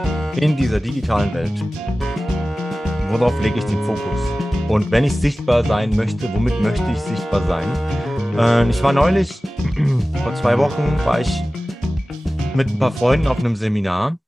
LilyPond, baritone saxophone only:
\new Staff \with { instrumentName = "Baritone saxophone" } { \clef bass \time 4/4 \key ees \dorian \tempo 4 = 107 ees8 r2. des16 ees16~ | ees4.~ ees16 des8 aes,16 des4.~ | des8 r2. bes16 aes16 | ges16 ees2 des16 bes,16 aes,8. ges,8 |
r2 ges16 ees8 des16 ees8 ees8 | r1 | }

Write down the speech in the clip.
in dieser digitalen Welt worauf lege ich den Fokus? Und wenn ich sichtbar sein möchte, womit möchte ich sichtbar sein? Äh, ich war neulich, vor zwei Wochen, war ich mit ein paar Freunden auf einem Seminar